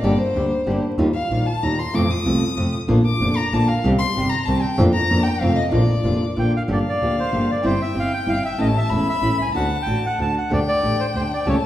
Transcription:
0.02 double bass G1, nylon-string guitar D3 G3 A#3 D4 G4, violin D5
0.18 violin C5
0.35 double bass D2, nylon-string guitar D3 G3 A#3 D4 G4
0.67 double bass G1, nylon-string guitar D3 G3 A#3 D4 G4
0.98 double bass D#2, nylon-string guitar D#3 G3 D#4 F4
1.13 violin F5
1.30 double bass A#1, nylon-string guitar D#3 G3 D#4 F4
1.46 violin A5
1.62 double bass D#2, nylon-string guitar D#3 G3 D#4 F4, violin A#5
1.78 double bass D#2, violin C6
1.93 double bass F2, nylon-string guitar C3 F3 A3 C4 F4, violin D6
2.11 violin D#6
2.26 double bass C2, nylon-string guitar C3 F3 A3 C4 F4
2.57 double bass F2, nylon-string guitar C3 F3 A3 C4 F4
2.88 double bass A#1, nylon-string guitar D3 A#3 D4 F4
3.06 violin D6
3.21 double bass F1, nylon-string guitar D3 A#3 D4 F4
3.36 violin A#5
3.52 double bass A#1, nylon-string guitar D3 A#3 D4 F4, violin A5
3.68 violin F5
3.84 double bass C2, nylon-string guitar C3 D#3 G3 C4 G4
3.98 violin C6
4.16 double bass G1, nylon-string guitar C3 D#3 G3 C4 G4
4.29 violin A#5
4.45 double bass C2, nylon-string guitar C3 D#3 G3, violin A5
4.49 nylon-string guitar C4 G4
4.62 violin G5
4.78 double bass F2, nylon-string guitar F3 A#3 D4 F4
4.93 violin A#5
5.10 double bass F2, nylon-string guitar F3 A#3 D4 F4
5.23 violin G5
5.40 double bass F2, nylon-string guitar C3 D#3 A3 C4 F4, violin F5
5.56 violin D#5
5.71 double bass A#1, nylon-string guitar D3 A#3 D4 F4, violin D5
6.04 double bass F1, nylon-string guitar D3 A#3 D4 F4
6.36 double bass A#1, nylon-string guitar D3 A#3 D4 F4, bandoneon G5
6.56 bandoneon F5
6.68 double bass G1, nylon-string guitar D3 F3 A#3 D4 G4, violin F5
6.73 bandoneon D5
6.89 bandoneon D5
7.02 double bass D2, nylon-string guitar D3 F3 A#3 D4 G4
7.19 bandoneon C5
7.32 double bass G1, nylon-string guitar D3 F3 A#3 D4 G4
7.51 bandoneon D5
7.63 double bass G1, nylon-string guitar G3 C4 E4, bandoneon C5, violin G5
7.82 bandoneon E5
7.94 double bass G1, nylon-string guitar G3 C4 E4
8.00 bandoneon F5
8.14 bandoneon G5
8.26 double bass G1, nylon-string guitar G3 C4 E4, bandoneon F5
8.44 double bass G1, bandoneon E5
8.58 double bass A1, nylon-string guitar E3 A3 C#4 E4, bandoneon D#5, violin A5
8.77 bandoneon E5
8.90 double bass E1, nylon-string guitar E3 A3 C#4 E4, violin B5
9.09 bandoneon E5
9.22 double bass A1, nylon-string guitar E3 A3 C#4 E4
9.39 double bass C2, bandoneon G#5
9.54 double bass D2, nylon-string guitar D3 A3 D4 F#4, bandoneon F#5, violin A5
9.82 nylon-string guitar D3, bandoneon G5
9.86 double bass A1, nylon-string guitar A3 D4 F#4
10.06 bandoneon F#5
10.19 double bass D2, nylon-string guitar D3 A3 D4 F#4, bandoneon A5
10.38 bandoneon F#5
10.50 double bass D2, nylon-string guitar D3 A3 D4 G4, bandoneon D5, violin G5
10.68 bandoneon D5
10.83 double bass A1, nylon-string guitar D3 A3 D4 G4
11.00 bandoneon C5
11.14 double bass D2, nylon-string guitar D3 A3 D4 G4, bandoneon C5
11.33 bandoneon D5
11.46 double bass C#2, nylon-string guitar C#3 E3 A3 C#4 G4, bandoneon C#5, violin A5

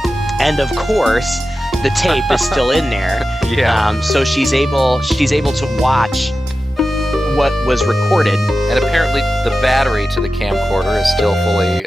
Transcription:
0.04 analog synth bass F1, synth arpeggio sound F4, violin G#5, kick, closed hi-hat
0.38 violin G5, closed hi-hat
0.71 synth arpeggio sound F4, closed hi-hat
0.76 violin F5
1.06 analog synth bass F1, synth arpeggio sound C4, closed hi-hat
1.40 closed hi-hat
1.59 violin A#5
1.73 analog synth bass F1, synth arpeggio sound F4, violin G#5, kick, closed hi-hat
2.08 closed hi-hat
2.41 synth arpeggio sound F4, violin D#5, closed hi-hat
2.74 analog synth bass A#1, synth arpeggio sound C4, violin F5, closed hi-hat
3.09 closed hi-hat
3.41 analog synth bass D#2, synth arpeggio sound G4, violin A#4, kick, closed hi-hat
3.76 violin D#5, closed hi-hat
4.10 synth arpeggio sound G4, closed hi-hat
4.43 analog synth bass D2, synth arpeggio sound D#4, violin D5, closed hi-hat
4.78 closed hi-hat
5.10 analog synth bass C2, synth arpeggio sound E4, violin C5, kick, closed hi-hat
5.45 kick, closed hi-hat
5.78 synth arpeggio sound E4, kick, closed hi-hat
6.12 analog synth bass C2, synth arpeggio sound C4, closed hi-hat
6.47 closed hi-hat
6.78 analog synth bass G#1, synth arpeggio sound D#4, celesta C5, violin D#5
7.13 synth arpeggio sound G4, celesta A#4, violin D5
7.80 analog synth bass G#2, synth arpeggio sound G#4, celesta C5, violin D#5
8.48 analog synth bass G#1, synth arpeggio sound D#4, celesta G#4, violin C5
8.82 synth arpeggio sound G4, celesta C5, violin F5
9.50 analog synth bass G1, synth arpeggio sound G#4, celesta C5, violin D#5
10.17 analog synth bass F1, synth arpeggio sound F4
10.51 synth arpeggio sound G4, celesta D5, violin F5
10.85 celesta D#5, violin G5
11.19 analog synth bass F2, synth arpeggio sound G#4, celesta C5, violin F5

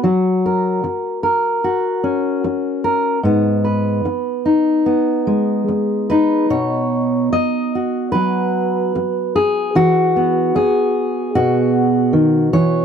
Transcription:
0.04 steel-string acoustic guitar F#3 F#4
0.46 steel-string acoustic guitar A#4
0.84 muted steel-string acoustic guitar stroke
1.23 steel-string acoustic guitar A#4
1.64 steel-string acoustic guitar F#4
2.04 steel-string acoustic guitar C#4
2.44 muted steel-string acoustic guitar stroke
2.84 steel-string acoustic guitar A#4
3.23 steel-string acoustic guitar G#2 B3
3.64 steel-string acoustic guitar B4
4.05 muted steel-string acoustic guitar stroke
4.45 steel-string acoustic guitar D#4
4.86 steel-string acoustic guitar B3
5.27 steel-string acoustic guitar G#3
5.68 muted steel-string acoustic guitar stroke
6.10 steel-string acoustic guitar D#4 B4
6.50 steel-string acoustic guitar B2 C#5
7.33 steel-string acoustic guitar D#5, muted steel-string acoustic guitar stroke
7.75 steel-string acoustic guitar F#4
8.12 steel-string acoustic guitar F#3 B4
8.95 muted steel-string acoustic guitar stroke
9.36 steel-string acoustic guitar G#4
9.75 steel-string acoustic guitar E3 F#4
10.16 steel-string acoustic guitar B3
10.55 steel-string acoustic guitar G#4, muted steel-string acoustic guitar stroke
11.35 steel-string acoustic guitar B2 F#4
12.13 steel-string acoustic guitar D#3
12.53 steel-string acoustic guitar E3 C#5

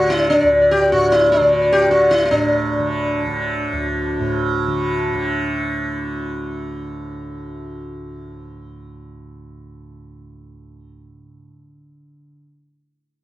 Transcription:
Already playing: tanpura D2 A2 D3, sitar F#4
0.10 sitar E4
0.20 sitar D5
0.30 sitar D4
0.40 tanpura D2, sitar D5
0.62 sitar D5
0.71 sitar G4
0.82 sitar D5
0.92 tanpura A2, sitar F#4
1.01 sitar D5
1.12 sitar E4
1.32 sitar D4
1.41 tanpura D3, sitar D5
1.52 sitar D5
1.62 sitar D5
1.72 sitar G4
1.81 sitar D5
1.88 tanpura D3, sitar F#4
2.11 sitar E4
2.26 sitar E4
2.31 tanpura A2, sitar D4
2.79 tanpura D3
3.26 tanpura D3
3.72 tanpura D2
4.20 tanpura A2
4.67 tanpura D3
5.13 tanpura D3

